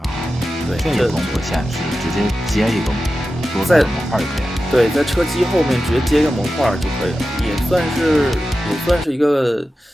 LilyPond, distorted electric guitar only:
\new Staff \with { instrumentName = "Distorted electric guitar" } { \clef bass \time 4/4 \key a \major \tempo 4 = 159 <e, b, e>8 <e, b,>8 <e b e'>8 <e, b,>8 <b, fis b>8 <e, b,>8 <cis gis cis'>8 <fis, cis fis>8 | <e, b,>8 <e, b, e>8 <fis, cis fis>4 <b, fis b>8 <a, e a>4 <e, b, e>8 | <e, b, e>8 <e, b,>8 <e b e'>8 <e, b,>8 <b, fis b>8 <e, b,>8 <cis gis cis'>8 <fis, cis fis>8 | <fis, cis fis>8 <e, b, e>8 <fis, cis fis>8 <b, fis b>4. <e, b, e>4 |
<e, b, e>8 <e, b,>8 <e b e'>8 <e, b,>8 <b, fis b>8 <e, b,>8 <cis gis cis'>8 <fis, cis fis>8 | <e, b,>8 <e, b, e>8 <fis, cis fis>4 <b, fis b>8 <a, e a>4 <e, b, e>8 | }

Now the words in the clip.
哦，对，这也不用破线，是直接接一个多出在来的模块就可以了。对，在车机后面直接接个模块就可以了，也算是、嗯也算是一个